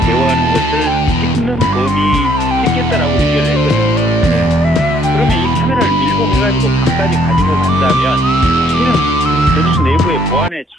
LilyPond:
<<
  \new Staff \with { instrumentName = "Flute" } { \time 4/4 \key e \minor \tempo 4 = 114 a''4. g''8 r4 b''16 d'''16 c'''8~ | c'''16 b''16 a''16 g''16 fis''8 e''16 d''4 c''8. d''8~ | d''8. e''8. g''8 a''16 b''8 b''4~ b''16~ | b''16 r8. g''16 a''16 a''16 b''16 c'''8 d'''4 e'''8~ |
e'''8 d'''4 e'''8. d'''16 c'''16 b''8 a''16 b''16 a''16 | }
  \new Staff \with { instrumentName = "Distorted electric guitar" } { \clef bass \time 4/4 \key e \minor e,4 d4 e,8 e,8 g,4 | c4 e,4 d4 a,4 | e,4 d4 e,8 e,8 g,4 | c4 e,4 fis,4 c4 |
e,4 d4 e,8 e,8 g,4 | }
  \new Staff \with { instrumentName = "Picked electric bass" } { \clef bass \time 4/4 \key e \minor e,,4 d,4 e,,8 e,,8 g,,4 | c,4 e,,4 d,4 a,,4 | e,,4 d,4 e,,8 e,,8 g,,4 | c,4 e,,4 fis,,4 c,4 |
e,,4 d,4 e,,8 e,,8 g,,4 | }
  \new DrumStaff \with { instrumentName = "Drums" } \drummode { \time 4/4 <cymc hh bd>8 hh8 <hh sn>8 hh8 <hh bd>8 hh8 <hh sn>8 hh8 | <hh bd>8 hh8 <hh sn>8 hh8 <hh bd>8 hh8 <hh sn>8 hh8 | <hh bd>8 hh8 <hh sn>8 hh8 <hh bd>8 hh8 <hh sn>8 hh8 | <hh bd>8 hh8 <hh sn>8 hh8 <hh bd>8 hh8 <hh sn>8 hh8 |
<hh bd>8 hh8 <hh sn>8 hh8 <hh bd>8 <hh sn>8 <hh sn>8 hh8 | }
>>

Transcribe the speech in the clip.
대화하는 것을 찍는 범위 찍겠다라고 의결을 했거든요. 예. 그러면 이 카메라를 밀봉해가지고 방까지 가지고 간다면 사실은 이 교도소 내부의 보안에